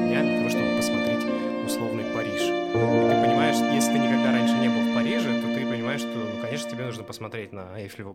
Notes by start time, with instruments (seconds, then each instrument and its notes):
Already playing: grand piano F3 C4 D4 F4 D5, cello A#3, violin D#5
0.18 grand piano D4
0.54 grand piano C4, violin D5
0.92 grand piano D4
1.27 grand piano C4, violin C5
1.66 grand piano D4
2.01 violin D5, grand piano D5
2.40 grand piano F4
2.71 grand piano A#2, cello A#3, violin D5
2.81 grand piano A#3
2.88 grand piano D4
2.95 grand piano F4
3.03 grand piano D5
3.09 grand piano F5